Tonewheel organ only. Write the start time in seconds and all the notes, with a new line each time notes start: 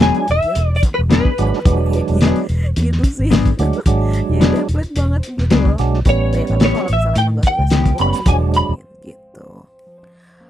Already playing: F#3 G#3 D4
1.39 F#3 G#3 D4
1.65 F#3 G#3 D4
3.60 F#3 G#3 D4
3.87 F#3 G#3 D4
5.79 F#3 G#3 D4
6.06 G3 B3 C#4
7.99 G3 B3 C#4
8.26 F#3 G#3 D4